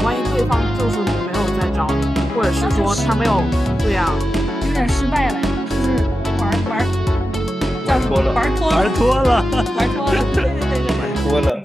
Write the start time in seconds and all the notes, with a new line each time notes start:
Already playing: C3 F#3 G#3 D#4 F#4
0.11 C4 D#4 F#4 G#4
0.25 G#1 G#4, open hi-hat
0.39 C5, closed hi-hat
0.52 G#1 C4 D#4 F4 F#4 G#4, kick, closed hi-hat
0.66 F#4
0.80 G#1 D#4, closed hi-hat
0.93 F#4, closed hi-hat
1.07 G#1 C4 D#4 F#4 G#4 C5, snare, closed hi-hat
1.21 C5
1.34 G#1 G#3 C#4 D#4 E4 F#4 C#5, open hi-hat
1.48 F#4, closed hi-hat
1.61 C#2 C#3 E3 E4, kick, closed hi-hat
1.75 G#4
1.89 C#2 G#3 C#4 E4 G#4 C#5, closed hi-hat
2.02 E5, closed hi-hat
2.16 C#2 E4, snare, closed hi-hat
2.30 G#3 C#4 E4 G#4
2.43 C#2 C#4 E4, open hi-hat
2.57 G#4, closed hi-hat
2.71 G#1 G#3 C#4 E4 G#4 C#5, kick, closed hi-hat
2.84 E5
2.98 C#2 B3 E4, closed hi-hat
3.12 G#4, closed hi-hat
3.25 C#2 G#3 C#4 E4 C#5, snare, closed hi-hat, high tom
3.39 G#4, high tom
3.52 C#2 C#4 E4 F#4 C#5, kick, open hi-hat
3.66 E5, closed hi-hat, mid tom
3.80 F#1 F#3 A3 E4, kick, closed hi-hat, crash
3.93 F#4
4.07 F#1 C#4 E4 F#4 A4, closed hi-hat
4.21 C#5, closed hi-hat
4.34 F#1 E4, snare, closed hi-hat
4.48 C#4 E4 F#4 A4
4.61 F#1 E4, open hi-hat
4.75 F#4, closed hi-hat
4.89 F#1 C#4 E4 F#4 A4, kick, closed hi-hat
5.03 C#5
5.16 F#1 E4, closed hi-hat
5.30 F#4, closed hi-hat
5.43 F#1 C#4 E4 F#4 C#5, snare, closed hi-hat
5.57 F#4
5.71 F#1 C#4 E4 F#4 A4 C#5, open hi-hat
5.84 C#5, closed hi-hat
5.98 F#1 E4, kick, closed hi-hat
6.12 F#4
6.25 F#1 C#4 E4 F#4 A4, closed hi-hat
6.39 F#4, closed hi-hat
6.52 F#1 A4, snare, closed hi-hat
6.66 C#4 E4 F#4 A4 C#5
6.80 F#1 E4 F#4, open hi-hat
6.93 F#4, closed hi-hat
7.07 F#1 C#4 E4 F#4 A4, kick, closed hi-hat
7.21 F#4
7.34 F#1 A4, closed hi-hat
7.48 C#5, closed hi-hat
7.61 F#1 C#4 E4 F#4 C#5, snare, closed hi-hat
7.75 F#4
7.89 F#1 C4 D#4 E4 F#4 C5, kick, open hi-hat
8.02 F#4, closed hi-hat
8.16 G#1 C3 G#3 D#4 F#4 G#4, kick, closed hi-hat
8.30 C5
8.43 G#1 C4 D#4 F#4 G#4, closed hi-hat
8.57 F#4, closed hi-hat
8.70 G#1 D#4, snare, closed hi-hat
8.84 C4 D#4 F#4 G#4
8.98 G#1 G#4, open hi-hat
9.11 C5, closed hi-hat
9.25 G#1 C4 D#4 F4 F#4 G#4, kick, closed hi-hat
9.39 F#4
9.52 G#1 D#4, closed hi-hat
9.66 F#4, closed hi-hat
9.80 G#1 C4 D#4 F#4 G#4 C5, snare, closed hi-hat
9.93 C5
10.07 G#1 G#3 C#4 D#4 E4 F#4 C#5, open hi-hat
10.21 F#4, closed hi-hat
10.34 C#2 C#3 E3 E4, kick, closed hi-hat
10.48 G#4
10.61 C#2 G#3 C#4 E4 F#4 G#4 C#5, closed hi-hat
10.75 E5, closed hi-hat
10.89 C#2 E4, snare, closed hi-hat
11.02 G#3 C#4 E4 G#4
11.16 C#2 E4, open hi-hat
11.30 G#4, closed hi-hat
11.43 C#2 G#3 C#4 E4 G#4 C#5, kick, closed hi-hat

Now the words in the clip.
万一对方就是没有在找你，或者是说他没有，对啊，有点失败了呀，就是玩玩叫什么玩脱了，玩脱玩脱了， 玩脱了，对对对对玩，脱了。